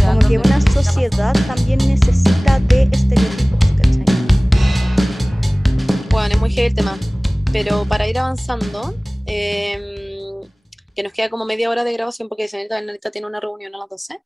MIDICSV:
0, 0, Header, 1, 3, 480
1, 0, Start_track
1, 0, Key_signature, 0, "major"
1, 0, Tempo, 453858
1, 945, Time_signature, 4, 2, 24, 8
1, 15025, End_track
2, 0, Start_track
2, 0, Title_t, "Fingered electric bass"
2, 0, Program_c, 0, 33
2, 0, Note_on_c, 0, 31, 103
2, 172, Note_off_c, 0, 31, 0
2, 224, Note_on_c, 0, 48, 92
2, 407, Note_off_c, 0, 48, 0
2, 470, Note_on_c, 0, 36, 89
2, 650, Note_off_c, 0, 36, 0
2, 704, Note_on_c, 0, 29, 102
2, 1069, Note_off_c, 0, 29, 0
2, 1185, Note_on_c, 0, 35, 98
2, 1458, Note_off_c, 0, 35, 0
2, 1661, Note_on_c, 0, 33, 93
2, 1753, Note_off_c, 0, 33, 0
2, 1779, Note_on_c, 0, 33, 83
2, 1872, Note_off_c, 0, 33, 0
2, 1895, Note_on_c, 0, 36, 92
2, 2080, Note_off_c, 0, 36, 0
2, 2139, Note_on_c, 0, 41, 97
2, 2505, Note_off_c, 0, 41, 0
2, 2622, Note_on_c, 0, 35, 97
2, 2805, Note_off_c, 0, 35, 0
2, 2861, Note_on_c, 0, 36, 103
2, 3044, Note_off_c, 0, 36, 0
2, 3099, Note_on_c, 0, 36, 97
2, 3373, Note_off_c, 0, 36, 0
2, 3589, Note_on_c, 0, 36, 87
2, 3678, Note_off_c, 0, 36, 0
2, 3715, Note_on_c, 0, 33, 86
2, 3802, Note_off_c, 0, 33, 0
2, 3826, Note_on_c, 0, 31, 84
2, 4007, Note_off_c, 0, 31, 0
2, 4058, Note_on_c, 0, 48, 94
2, 4242, Note_off_c, 0, 48, 0
2, 4308, Note_on_c, 0, 47, 92
2, 4488, Note_off_c, 0, 47, 0
2, 4543, Note_on_c, 0, 35, 84
2, 4725, Note_off_c, 0, 35, 0
2, 4785, Note_on_c, 0, 36, 99
2, 4966, Note_off_c, 0, 36, 0
2, 5023, Note_on_c, 0, 35, 92
2, 5296, Note_off_c, 0, 35, 0
2, 5503, Note_on_c, 0, 35, 96
2, 5593, Note_off_c, 0, 35, 0
2, 5624, Note_on_c, 0, 33, 84
2, 5714, Note_off_c, 0, 33, 0
2, 5737, Note_on_c, 0, 31, 95
2, 5920, Note_off_c, 0, 31, 0
2, 5981, Note_on_c, 0, 48, 99
2, 6345, Note_off_c, 0, 48, 0
2, 6461, Note_on_c, 0, 35, 91
2, 6643, Note_off_c, 0, 35, 0
2, 6701, Note_on_c, 0, 36, 102
2, 6883, Note_off_c, 0, 36, 0
2, 6945, Note_on_c, 0, 36, 94
2, 7217, Note_off_c, 0, 36, 0
2, 7415, Note_on_c, 0, 33, 89
2, 7508, Note_off_c, 0, 33, 0
2, 7542, Note_on_c, 0, 35, 89
2, 7633, Note_off_c, 0, 35, 0
2, 7669, Note_on_c, 0, 31, 94
2, 7848, Note_off_c, 0, 31, 0
2, 7895, Note_on_c, 0, 48, 100
2, 8080, Note_off_c, 0, 48, 0
2, 8145, Note_on_c, 0, 36, 85
2, 8326, Note_off_c, 0, 36, 0
2, 8383, Note_on_c, 0, 29, 97
2, 8865, Note_off_c, 0, 29, 0
2, 8865, Note_on_c, 0, 35, 89
2, 9137, Note_off_c, 0, 35, 0
2, 9347, Note_on_c, 0, 33, 87
2, 9437, Note_off_c, 0, 33, 0
2, 9463, Note_on_c, 0, 33, 73
2, 9554, Note_off_c, 0, 33, 0
2, 9574, Note_on_c, 0, 36, 89
2, 9760, Note_off_c, 0, 36, 0
2, 9819, Note_on_c, 0, 41, 92
2, 10185, Note_off_c, 0, 41, 0
2, 10300, Note_on_c, 0, 28, 90
2, 10484, Note_off_c, 0, 28, 0
2, 10544, Note_on_c, 0, 29, 95
2, 10726, Note_off_c, 0, 29, 0
2, 10783, Note_on_c, 0, 33, 84
2, 11057, Note_off_c, 0, 33, 0
2, 11263, Note_on_c, 0, 33, 89
2, 11355, Note_off_c, 0, 33, 0
2, 11380, Note_on_c, 0, 29, 78
2, 11473, Note_off_c, 0, 29, 0
2, 11619, Note_on_c, 0, 41, 88
2, 11713, Note_off_c, 0, 41, 0
2, 11742, Note_on_c, 0, 40, 83
2, 11834, Note_off_c, 0, 40, 0
2, 11865, Note_on_c, 0, 38, 78
2, 11957, Note_off_c, 0, 38, 0
2, 11987, Note_on_c, 0, 36, 91
2, 12169, Note_off_c, 0, 36, 0
2, 12225, Note_on_c, 0, 28, 89
2, 12317, Note_off_c, 0, 28, 0
2, 15025, End_track
3, 0, Start_track
3, 0, Title_t, "Drums"
3, 223, Note_on_c, 9, 36, 81
3, 234, Note_on_c, 9, 42, 60
3, 329, Note_off_c, 9, 36, 0
3, 340, Note_off_c, 9, 42, 0
3, 466, Note_on_c, 9, 42, 85
3, 473, Note_on_c, 9, 38, 118
3, 571, Note_off_c, 9, 42, 0
3, 579, Note_off_c, 9, 38, 0
3, 705, Note_on_c, 9, 36, 105
3, 716, Note_on_c, 9, 46, 55
3, 811, Note_off_c, 9, 36, 0
3, 822, Note_off_c, 9, 46, 0
3, 943, Note_on_c, 9, 42, 74
3, 1049, Note_off_c, 9, 42, 0
3, 1183, Note_on_c, 9, 42, 77
3, 1289, Note_off_c, 9, 42, 0
3, 1423, Note_on_c, 9, 42, 84
3, 1428, Note_on_c, 9, 38, 100
3, 1528, Note_off_c, 9, 42, 0
3, 1533, Note_off_c, 9, 38, 0
3, 1661, Note_on_c, 9, 42, 68
3, 1766, Note_off_c, 9, 42, 0
3, 1900, Note_on_c, 9, 42, 93
3, 2006, Note_off_c, 9, 42, 0
3, 2139, Note_on_c, 9, 36, 88
3, 2143, Note_on_c, 9, 42, 61
3, 2245, Note_off_c, 9, 36, 0
3, 2249, Note_off_c, 9, 42, 0
3, 2384, Note_on_c, 9, 42, 87
3, 2391, Note_on_c, 9, 38, 126
3, 2489, Note_off_c, 9, 42, 0
3, 2497, Note_off_c, 9, 38, 0
3, 2620, Note_on_c, 9, 36, 94
3, 2630, Note_on_c, 9, 42, 74
3, 2725, Note_off_c, 9, 36, 0
3, 2735, Note_off_c, 9, 42, 0
3, 2859, Note_on_c, 9, 42, 75
3, 2861, Note_on_c, 9, 36, 116
3, 2964, Note_off_c, 9, 42, 0
3, 2967, Note_off_c, 9, 36, 0
3, 3106, Note_on_c, 9, 42, 77
3, 3211, Note_off_c, 9, 42, 0
3, 3345, Note_on_c, 9, 42, 89
3, 3350, Note_on_c, 9, 38, 98
3, 3451, Note_off_c, 9, 42, 0
3, 3455, Note_off_c, 9, 38, 0
3, 3479, Note_on_c, 9, 38, 33
3, 3579, Note_on_c, 9, 42, 70
3, 3585, Note_off_c, 9, 38, 0
3, 3685, Note_off_c, 9, 42, 0
3, 3816, Note_on_c, 9, 42, 90
3, 3827, Note_on_c, 9, 36, 87
3, 3922, Note_off_c, 9, 42, 0
3, 3933, Note_off_c, 9, 36, 0
3, 4060, Note_on_c, 9, 36, 83
3, 4068, Note_on_c, 9, 42, 54
3, 4166, Note_off_c, 9, 36, 0
3, 4174, Note_off_c, 9, 42, 0
3, 4304, Note_on_c, 9, 42, 86
3, 4312, Note_on_c, 9, 38, 124
3, 4410, Note_off_c, 9, 42, 0
3, 4418, Note_off_c, 9, 38, 0
3, 4542, Note_on_c, 9, 36, 92
3, 4552, Note_on_c, 9, 42, 78
3, 4648, Note_off_c, 9, 36, 0
3, 4658, Note_off_c, 9, 42, 0
3, 4784, Note_on_c, 9, 36, 109
3, 4785, Note_on_c, 9, 49, 92
3, 4890, Note_off_c, 9, 36, 0
3, 4891, Note_off_c, 9, 49, 0
3, 5028, Note_on_c, 9, 42, 81
3, 5134, Note_off_c, 9, 42, 0
3, 5262, Note_on_c, 9, 42, 86
3, 5267, Note_on_c, 9, 38, 104
3, 5368, Note_off_c, 9, 42, 0
3, 5373, Note_off_c, 9, 38, 0
3, 5392, Note_on_c, 9, 38, 33
3, 5496, Note_on_c, 9, 42, 67
3, 5498, Note_off_c, 9, 38, 0
3, 5602, Note_off_c, 9, 42, 0
3, 5742, Note_on_c, 9, 42, 92
3, 5848, Note_off_c, 9, 42, 0
3, 5980, Note_on_c, 9, 36, 80
3, 5987, Note_on_c, 9, 42, 60
3, 6086, Note_off_c, 9, 36, 0
3, 6093, Note_off_c, 9, 42, 0
3, 6112, Note_on_c, 9, 38, 37
3, 6218, Note_off_c, 9, 38, 0
3, 6224, Note_on_c, 9, 42, 83
3, 6232, Note_on_c, 9, 38, 120
3, 6330, Note_off_c, 9, 42, 0
3, 6338, Note_off_c, 9, 38, 0
3, 6460, Note_on_c, 9, 36, 94
3, 6470, Note_on_c, 9, 46, 54
3, 6566, Note_off_c, 9, 36, 0
3, 6576, Note_off_c, 9, 46, 0
3, 6701, Note_on_c, 9, 42, 73
3, 6703, Note_on_c, 9, 36, 110
3, 6807, Note_off_c, 9, 42, 0
3, 6808, Note_off_c, 9, 36, 0
3, 6946, Note_on_c, 9, 42, 75
3, 7051, Note_off_c, 9, 42, 0
3, 7185, Note_on_c, 9, 42, 81
3, 7190, Note_on_c, 9, 38, 99
3, 7291, Note_off_c, 9, 42, 0
3, 7296, Note_off_c, 9, 38, 0
3, 7314, Note_on_c, 9, 38, 31
3, 7420, Note_off_c, 9, 38, 0
3, 7422, Note_on_c, 9, 42, 67
3, 7527, Note_off_c, 9, 42, 0
3, 7659, Note_on_c, 9, 42, 88
3, 7668, Note_on_c, 9, 36, 86
3, 7765, Note_off_c, 9, 42, 0
3, 7774, Note_off_c, 9, 36, 0
3, 7899, Note_on_c, 9, 36, 84
3, 7902, Note_on_c, 9, 42, 58
3, 8005, Note_off_c, 9, 36, 0
3, 8008, Note_off_c, 9, 42, 0
3, 8033, Note_on_c, 9, 38, 38
3, 8138, Note_off_c, 9, 38, 0
3, 8141, Note_on_c, 9, 42, 87
3, 8148, Note_on_c, 9, 38, 120
3, 8246, Note_off_c, 9, 42, 0
3, 8254, Note_off_c, 9, 38, 0
3, 8382, Note_on_c, 9, 36, 108
3, 8388, Note_on_c, 9, 42, 77
3, 8488, Note_off_c, 9, 36, 0
3, 8494, Note_off_c, 9, 42, 0
3, 8620, Note_on_c, 9, 42, 73
3, 8725, Note_off_c, 9, 42, 0
3, 8861, Note_on_c, 9, 42, 72
3, 8967, Note_off_c, 9, 42, 0
3, 9104, Note_on_c, 9, 42, 86
3, 9109, Note_on_c, 9, 38, 100
3, 9210, Note_off_c, 9, 42, 0
3, 9215, Note_off_c, 9, 38, 0
3, 9231, Note_on_c, 9, 38, 34
3, 9335, Note_on_c, 9, 42, 68
3, 9336, Note_off_c, 9, 38, 0
3, 9441, Note_off_c, 9, 42, 0
3, 9577, Note_on_c, 9, 42, 88
3, 9683, Note_off_c, 9, 42, 0
3, 9820, Note_on_c, 9, 36, 78
3, 9824, Note_on_c, 9, 42, 56
3, 9925, Note_off_c, 9, 36, 0
3, 9930, Note_off_c, 9, 42, 0
3, 10065, Note_on_c, 9, 42, 88
3, 10073, Note_on_c, 9, 38, 113
3, 10171, Note_off_c, 9, 42, 0
3, 10179, Note_off_c, 9, 38, 0
3, 10301, Note_on_c, 9, 36, 88
3, 10310, Note_on_c, 9, 42, 75
3, 10407, Note_off_c, 9, 36, 0
3, 10416, Note_off_c, 9, 42, 0
3, 10541, Note_on_c, 9, 42, 74
3, 10542, Note_on_c, 9, 36, 105
3, 10647, Note_off_c, 9, 42, 0
3, 10648, Note_off_c, 9, 36, 0
3, 10784, Note_on_c, 9, 42, 72
3, 10890, Note_off_c, 9, 42, 0
3, 11027, Note_on_c, 9, 42, 79
3, 11032, Note_on_c, 9, 38, 96
3, 11133, Note_off_c, 9, 42, 0
3, 11138, Note_off_c, 9, 38, 0
3, 11160, Note_on_c, 9, 38, 31
3, 11265, Note_off_c, 9, 38, 0
3, 11265, Note_on_c, 9, 42, 67
3, 11371, Note_off_c, 9, 42, 0
3, 11510, Note_on_c, 9, 36, 88
3, 11515, Note_on_c, 9, 38, 52
3, 11616, Note_off_c, 9, 36, 0
3, 11621, Note_off_c, 9, 38, 0
3, 11637, Note_on_c, 9, 38, 55
3, 11743, Note_off_c, 9, 38, 0
3, 11884, Note_on_c, 9, 38, 65
3, 11989, Note_off_c, 9, 38, 0
3, 12122, Note_on_c, 9, 38, 80
3, 12227, Note_off_c, 9, 38, 0
3, 12242, Note_on_c, 9, 38, 95
3, 12348, Note_off_c, 9, 38, 0
3, 12358, Note_on_c, 9, 38, 82
3, 12464, Note_off_c, 9, 38, 0
3, 15025, End_track
0, 0, End_of_file